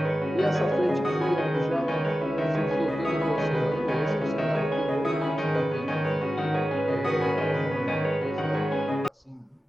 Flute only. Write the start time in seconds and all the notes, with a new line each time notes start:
0.88 D#5
1.05 D#6
1.22 B5
1.88 G#5
2.88 D#5
3.05 D#6
3.22 B5
3.88 G#5
4.88 D#5
5.05 D#6
5.21 B5
5.88 G#5
6.88 D#5
7.04 D#6
7.21 B5
7.88 G#5
8.88 D#5
9.04 D#6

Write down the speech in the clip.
E essa frente fria já se deslocando para o oceano, esse é o cenário de hoje, a gente está vendo que é, alguma coisa assim